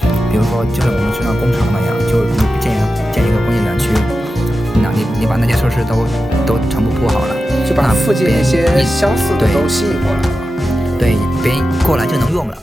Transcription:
0.01 fingered electric bass A#1, steel-string acoustic guitar A#2 D3 F3 A#3 D4 A#4, grand piano A#3 F4, harmonium F4 A#4 D5 A#5, kick
0.06 grand piano D5
0.43 tambourine
0.63 fingered electric bass C2
0.81 steel-string acoustic guitar F3 A#3 D4 A#4, alto saxophone A#4, kick, clap
1.20 fingered electric bass A#1, steel-string acoustic guitar F3 A#3 D4 A#4, tambourine
1.60 steel-string acoustic guitar A#2 D3 F3 A#3 D4 A#4, fingered electric bass A#2, alto saxophone A#4, kick
2.00 fingered electric bass A#1, tambourine
2.38 fingered electric bass C2, steel-string acoustic guitar F3 A#3 D4 A#4, alto saxophone G4, kick, clap
2.77 fingered electric bass A1, tambourine
3.15 fingered electric bass A#1, steel-string acoustic guitar A#2 D3 F3 A#3 D4, grand piano A#3 F4, alto saxophone F4, kick
3.19 grand piano A#4, steel-string acoustic guitar A#4, harmonium A5
3.26 grand piano C5
3.57 tambourine
3.76 fingered electric bass C2
3.96 steel-string acoustic guitar F3 A#3 D4 A#4, kick, clap
4.35 fingered electric bass A#1, steel-string acoustic guitar F3 A#3 D4 A#4, tambourine
4.73 steel-string acoustic guitar A#2 D3 F3 A#3 D4 A#4, fingered electric bass A#2, kick
5.14 fingered electric bass A#1, tambourine
5.52 fingered electric bass C2, steel-string acoustic guitar F3 A#3 D4 A#4, grand piano D5 F5, kick, clap
5.73 grand piano F5 A5
5.93 fingered electric bass A#1, grand piano G5, tambourine
6.13 grand piano D5 F5
6.29 fingered electric bass C2, steel-string acoustic guitar C3 D#3 G3 C4 D4 G4, grand piano C4 D#4, harmonium C4 D5 G5 C6, kick
6.34 grand piano D5
6.72 tambourine
6.90 fingered electric bass D2
7.09 steel-string acoustic guitar G3 C4 D4 G4, alto saxophone C5, kick, clap
7.48 fingered electric bass C2, steel-string acoustic guitar G3 C4 D4 G4, tambourine
7.87 steel-string acoustic guitar C3 D#3 G3 C4 D4 G4, fingered electric bass C3, alto saxophone C5, kick
8.28 fingered electric bass C2, tambourine
8.66 fingered electric bass D2, steel-string acoustic guitar G3 C4 D4 G4, alto saxophone G4, kick, clap
9.04 fingered electric bass F1, grand piano G3 F4, harmonium F4 C5 G5, steel-string acoustic guitar G4, tambourine
9.08 steel-string acoustic guitar C4 F4, grand piano C5
9.45 steel-string acoustic guitar F3 C4 F4 G4, alto saxophone F4, kick
9.85 tambourine
10.03 fingered electric bass G1
10.23 steel-string acoustic guitar F3 C4 F4 G4, kick, clap
10.62 fingered electric bass F1, steel-string acoustic guitar F4 G4, tambourine
10.66 steel-string acoustic guitar C4
11.02 fingered electric bass F1, steel-string acoustic guitar F3 C4 F4 G4, kick
11.21 glockenspiel C6
11.40 glockenspiel F6, muted fingered electric bass stroke, tambourine
11.60 fingered electric bass F2, glockenspiel G6
11.81 fingered electric bass F1, steel-string acoustic guitar F3 C4 F4 G4, kick, clap
12.00 glockenspiel C6
12.20 fingered electric bass G1, tambourine

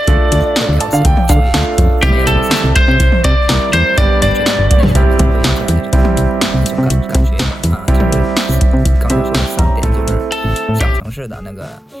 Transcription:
Already playing: lead electric guitar D5
0.07 fm bass D2, grand piano A3 D4 F4 A4, kick, closed hi-hat
0.32 fm bass D2, closed hi-hat
0.56 snare, closed hi-hat
0.69 fm bass D2
0.80 grand piano A5, closed hi-hat
0.93 fm bass D3, grand piano F5
1.05 fm bass D2, grand piano G5, kick, closed hi-hat
1.17 mid tom
1.29 fm bass D3, grand piano F5, kick, closed hi-hat
1.54 fm bass D2, grand piano A3 D4 F4 A4 F5, snare, closed hi-hat
1.78 fm bass F2, kick, closed hi-hat
2.03 fm bass C2, grand piano G3 C4 E4 G4, lead electric guitar G4, kick, closed hi-hat
2.27 fm bass C2, lead electric guitar A4, closed hi-hat
2.51 snare, closed hi-hat
2.64 fm bass C2
2.76 lead electric guitar C5, kick, closed hi-hat
2.88 fm bass C3
3.00 fm bass C2, kick, closed hi-hat
3.12 mid tom
3.24 fm bass C3, lead electric guitar D5, kick, closed hi-hat
3.49 fm bass C2, grand piano G3 C4 E4 A#4, snare, closed hi-hat
3.73 fm bass E2, lead electric guitar C5, closed hi-hat
3.98 fm bass G1, grand piano G3 B3 D4 G4, lead electric guitar D5, kick, closed hi-hat
4.22 fm bass G1, lead electric guitar D5, closed hi-hat
4.46 snare, closed hi-hat
4.59 fm bass G1
4.71 kick, closed hi-hat
4.83 fm bass G2, mid tom
4.95 fm bass C2, grand piano G3 C4 E4 G4, kick, closed hi-hat
5.19 fm bass C3, kick, closed hi-hat, mid tom
5.44 fm bass C2, snare, closed hi-hat
5.68 fm bass E2, closed hi-hat
5.93 fm bass C2, grand piano G3 C4 E4 G4, kick, closed hi-hat
6.05 mid tom
6.17 fm bass C2, closed hi-hat
6.41 snare, closed hi-hat
6.54 fm bass C2
6.66 closed hi-hat
6.78 fm bass C3
6.90 fm bass C2, closed hi-hat
7.15 fm bass C3, kick, closed hi-hat
7.39 fm bass C2, snare, closed hi-hat
7.64 fm bass E2, closed hi-hat
7.88 fm bass C2, grand piano G3 C4 E4 G4, kick, closed hi-hat
8.00 mid tom
8.12 fm bass C2, closed hi-hat
8.37 snare, closed hi-hat
8.49 fm bass C2
8.61 kick, closed hi-hat
8.73 fm bass C3
8.85 fm bass C2, kick, closed hi-hat
9.10 fm bass C3, grand piano G3 C4 E4 G4 E5, closed hi-hat
9.34 fm bass C2, grand piano G5, snare, closed hi-hat
9.59 fm bass E2, grand piano A#5, kick, closed hi-hat
9.83 fm bass A1, grand piano A3 C4 E4 A4, kick, closed hi-hat
10.07 fm bass A1, closed hi-hat
10.32 lead electric guitar A4, closed hi-hat
10.44 fm bass A1
10.56 closed hi-hat
10.68 fm bass A2
10.80 fm bass A1, lead electric guitar G4, kick, closed hi-hat

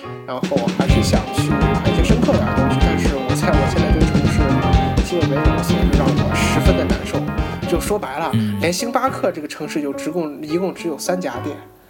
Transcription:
0.43 snare
0.56 snare
0.67 snare
0.80 snare
0.89 fingered electric bass F1, clean electric guitar D#3 G#3 C4 G4, kick, closed hi-hat, low conga, shekere
1.03 muted clean electric guitar stroke
1.13 muted clean electric guitar stroke, kick, snare, closed hi-hat, high conga, shekere
1.26 clean electric guitar G#3 C4 G4, closed hi-hat
1.37 clean electric guitar D3, tonewheel organ D#4 G#4, muted clean electric guitar stroke, closed hi-hat, shekere
1.50 tonewheel organ F3 A#3 D#4 G#4, muted fingered electric bass stroke, high conga
1.61 fingered electric bass G#1, clean electric guitar D#3 G#3 C4 G4, kick, closed hi-hat, low conga, shekere
1.74 muted clean electric guitar stroke, closed hi-hat, low conga
1.85 clean electric guitar D#3 F3 G#3 C4 G4, muted fingered electric bass stroke, closed hi-hat, high conga, shekere
1.98 fingered electric bass F2, muted clean electric guitar stroke, kick
2.09 fingered electric bass D#2, clean electric guitar D#3, muted clean electric guitar stroke, kick, snare, closed hi-hat, high conga, shekere
2.22 clean electric guitar F3, snare, closed hi-hat, high conga
2.31 fingered electric bass F1, tonewheel organ D#4 G#4, closed hi-hat, high conga, shekere
2.47 tonewheel organ F3 A#3 D#4 G#4, muted clean electric guitar stroke
2.56 fingered electric bass F1, clean electric guitar C3, muted clean electric guitar stroke, closed hi-hat, high conga, shekere
2.70 clean electric guitar C3 G#3 C4 G4
2.79 fingered electric bass F2, clean electric guitar D#3 G#3 C4 G4, kick, closed hi-hat, low conga, shekere
2.93 muted clean electric guitar stroke
3.05 muted clean electric guitar stroke, kick, snare, closed hi-hat, high conga, shekere
3.17 clean electric guitar G#3 C4 G4
3.29 clean electric guitar D3, tonewheel organ D#4 G#4, muted clean electric guitar stroke, snare, closed hi-hat, shekere
3.42 tonewheel organ F3 A#3 D#4 G#4, muted fingered electric bass stroke, high conga
3.53 fingered electric bass F1, clean electric guitar D#3 G#3 C4 G4, tonewheel organ G#5, kick, open hi-hat, low conga, shekere
3.66 muted clean electric guitar stroke, closed hi-hat, low conga
3.76 clean electric guitar D#3 F3 G#3 C4, tonewheel organ G5, muted clean electric guitar stroke, closed hi-hat, high conga, shekere
3.90 fingered electric bass C2, muted clean electric guitar stroke, kick
4.01 fingered electric bass F1, clean electric guitar D#3, tonewheel organ F5, muted clean electric guitar stroke, kick, snare, closed hi-hat, high conga, shekere
4.14 clean electric guitar D3, snare, closed hi-hat, high conga
4.25 tonewheel organ D#4 G#4 F5, closed hi-hat, high conga, shekere
4.38 tonewheel organ F3 A#3 D#4 G#4, muted clean electric guitar stroke, kick, snare
4.49 fingered electric bass D#2, clean electric guitar C3, tonewheel organ D5, muted clean electric guitar stroke, snare, closed hi-hat, shekere
4.62 fingered electric bass F2, clean electric guitar C3 G#3 C4 G4, closed hi-hat
4.73 fingered electric bass F1, clean electric guitar D#3 G#3 C4 G4, kick, closed hi-hat, low conga, shekere
4.87 muted clean electric guitar stroke
4.97 muted clean electric guitar stroke, kick, snare, closed hi-hat, high conga, shekere
5.10 clean electric guitar G#3 C4 G4, closed hi-hat
5.21 clean electric guitar D3, tonewheel organ D#4 G4, muted clean electric guitar stroke, closed hi-hat, shekere
5.35 tonewheel organ F3 A#3 D#4 G#4, muted fingered electric bass stroke
5.44 fingered electric bass G#1, clean electric guitar D#3 G#3 C4 G4, kick, closed hi-hat, low conga, shekere
5.58 muted clean electric guitar stroke, closed hi-hat, low conga
5.68 clean electric guitar D#3 F3 G#3 C4 G4, muted fingered electric bass stroke, closed hi-hat, high conga, shekere
5.82 fingered electric bass F2, muted clean electric guitar stroke, kick
5.92 fingered electric bass D#2, clean electric guitar D#3, muted clean electric guitar stroke, kick, snare, closed hi-hat, high conga, shekere
6.06 clean electric guitar D3, snare, closed hi-hat
6.17 fingered electric bass F1, tonewheel organ D#4 G#4, closed hi-hat, high conga, shekere
6.30 tonewheel organ F3 A#3 D#4 G#4, muted clean electric guitar stroke
6.41 fingered electric bass F1, muted clean electric guitar stroke, closed hi-hat, high conga, shekere
6.54 clean electric guitar C3 G#3 C4 G4
6.65 fingered electric bass F2, clean electric guitar D#3 G#3 C4 G4, kick, closed hi-hat, low conga, shekere
6.79 muted clean electric guitar stroke
6.89 muted clean electric guitar stroke, kick, snare, closed hi-hat, high conga, shekere
7.02 clean electric guitar G#3 C4 G4, high conga
7.14 clean electric guitar D3, tonewheel organ D#4 G#4, muted clean electric guitar stroke, closed hi-hat, shekere
7.27 tonewheel organ F3 A#3 D#4 G#4, muted fingered electric bass stroke, high conga
7.38 fingered electric bass F1, clean electric guitar D#3 G#3 C4 G4, tonewheel organ G5, kick, open hi-hat, low conga, shekere
7.51 muted clean electric guitar stroke, closed hi-hat
7.62 clean electric guitar D#3 F3 G#3 C4 G4, tonewheel organ F5, closed hi-hat, high conga, shekere
7.75 fingered electric bass C2, muted clean electric guitar stroke, kick
7.86 fingered electric bass F1, clean electric guitar D#3, tonewheel organ D#5, muted clean electric guitar stroke, kick, snare, closed hi-hat, high conga, shekere
7.99 clean electric guitar D3, snare, closed hi-hat
8.10 tonewheel organ D#4 G#4 C5, closed hi-hat, high conga, shekere
8.23 tonewheel organ F3 A#3 D#4 G#4, muted clean electric guitar stroke, kick
8.34 fingered electric bass D#2, clean electric guitar C3, muted clean electric guitar stroke, snare, closed hi-hat, shekere
8.47 fingered electric bass F2, clean electric guitar C3 G#3 C4 G4, snare, closed hi-hat

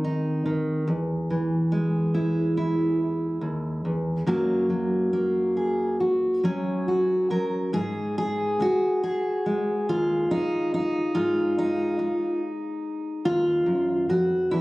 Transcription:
Already playing: steel-string acoustic guitar G#2 D#3 C4
0.04 steel-string acoustic guitar D#4
0.46 steel-string acoustic guitar D#3
0.87 steel-string acoustic guitar E2
1.30 steel-string acoustic guitar E3
1.72 steel-string acoustic guitar G#3
2.14 steel-string acoustic guitar E4
2.57 steel-string acoustic guitar E4
3.41 steel-string acoustic guitar D#2
3.85 steel-string acoustic guitar E2
4.26 steel-string acoustic guitar F#2 F#3 A#3 F#4
4.70 steel-string acoustic guitar F#3
5.13 steel-string acoustic guitar A#3
5.57 steel-string acoustic guitar G#4
6.00 steel-string acoustic guitar F#4
6.44 steel-string acoustic guitar F#3 C#4
6.88 steel-string acoustic guitar F#4
7.30 steel-string acoustic guitar F#3 A#4
7.73 steel-string acoustic guitar G#2 G#4
8.18 steel-string acoustic guitar G#4
8.60 steel-string acoustic guitar F#4, muted steel-string acoustic guitar stroke
9.04 steel-string acoustic guitar G#4
9.46 steel-string acoustic guitar G#3
9.89 steel-string acoustic guitar D#2 F4
10.31 steel-string acoustic guitar D#4, muted steel-string acoustic guitar stroke
10.74 steel-string acoustic guitar D#4
11.15 steel-string acoustic guitar G#2 F4
11.58 steel-string acoustic guitar D#4
11.99 muted steel-string acoustic guitar stroke
13.25 steel-string acoustic guitar D#2 F4
13.66 steel-string acoustic guitar F#2
14.09 steel-string acoustic guitar F2 F#4
14.51 steel-string acoustic guitar E2 E4

